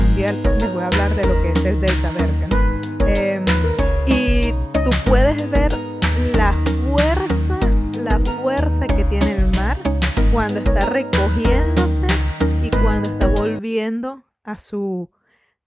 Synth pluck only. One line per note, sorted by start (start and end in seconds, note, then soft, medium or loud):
0.00 0.16 G#3 medium
0.00 0.16 B3 medium
0.00 0.16 D#4 medium
0.00 0.17 A#4 loud
0.45 0.64 G#3 medium
0.45 0.64 B3 medium
0.45 0.64 D#4 medium
0.45 0.64 A#4 medium
1.23 1.53 F#3 medium
1.23 1.53 C#4 medium
1.23 1.53 D#4 medium
1.23 1.53 A#4 loud
1.55 1.76 F#3 medium
1.55 1.76 C#4 medium
1.55 1.76 D#4 medium
1.55 1.76 A#4 medium
2.19 2.40 F#3 medium
2.19 2.40 C#4 medium
2.19 2.40 D#4 medium
2.19 2.40 A#4 medium
2.51 2.72 G#3 loud
2.51 2.72 B3 medium
2.51 2.72 D#4 medium
2.51 2.72 A#4 loud
3.00 3.19 G#3 medium
3.00 3.19 B3 medium
3.00 3.19 D#4 medium
3.00 3.19 A#4 medium
3.79 4.08 G#3 medium
3.79 4.08 C#4 medium
3.79 4.08 D#4 medium
3.79 4.09 C#5 loud
4.11 4.31 G#3 medium
4.11 4.31 C#4 medium
4.11 4.31 D#4 medium
4.11 4.31 C#5 medium
4.74 4.95 G#3 medium
4.74 4.95 C#4 medium
4.74 4.95 D#4 medium
4.74 4.95 C#5 medium
5.06 5.27 G#3 medium
5.06 5.27 B3 medium
5.06 5.27 D#4 medium
5.06 5.27 A#4 loud
5.55 5.74 G#3 medium
5.55 5.74 B3 medium
5.55 5.74 D#4 medium
5.55 5.75 A#4 medium
6.34 6.64 F#3 medium
6.34 6.64 C#4 medium
6.34 6.64 D#4 medium
6.34 6.64 A#4 loud
6.66 6.86 F#3 medium
6.66 6.87 C#4 medium
6.66 6.87 D#4 medium
6.66 6.87 A#4 medium
7.30 7.50 F#3 medium
7.30 7.50 C#4 medium
7.30 7.50 D#4 medium
7.30 7.51 A#4 medium
7.62 7.82 G#3 medium
7.62 7.82 B3 medium
7.62 7.82 D#4 medium
7.62 7.82 A#4 loud
8.10 8.29 G#3 medium
8.10 8.30 B3 medium
8.10 8.30 D#4 medium
8.10 8.30 A#4 medium
8.89 9.19 G#3 medium
8.89 9.19 C#4 medium
8.89 9.19 D#4 medium
8.89 9.19 C#5 loud
9.21 9.42 G#3 medium
9.21 9.42 C#4 medium
9.21 9.42 D#4 medium
9.21 9.42 C#5 medium
9.85 10.06 G#3 medium
9.85 10.06 C#4 medium
9.85 10.06 D#4 medium
9.85 10.06 C#5 medium
10.17 10.37 G#3 medium
10.17 10.38 B3 medium
10.17 10.38 D#4 medium
10.17 10.38 A#4 loud
10.66 10.85 G#3 medium
10.66 10.85 B3 medium
10.66 10.85 D#4 medium
10.66 10.85 A#4 medium
11.45 11.74 F#3 loud
11.45 11.74 C#4 medium
11.45 11.75 D#4 medium
11.45 11.75 A#4 loud
11.77 11.97 F#3 medium
11.77 11.97 C#4 medium
11.77 11.97 D#4 medium
11.77 11.97 A#4 medium
12.40 12.61 F#3 medium
12.40 12.61 C#4 medium
12.40 12.61 D#4 medium
12.40 12.61 A#4 medium
12.72 12.93 G#3 loud
12.72 12.93 B3 medium
12.72 12.93 D#4 medium
12.72 12.93 A#4 loud
13.21 13.40 G#3 medium
13.21 13.40 B3 medium
13.21 13.40 D#4 medium
13.21 13.41 A#4 medium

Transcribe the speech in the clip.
Un día les voy a hablar de lo que es el Delta Berken. Em, y tú puedes ver la fuerza, la fuerza que tiene el mar cuando está recogiéndose y cuando está volviendo a su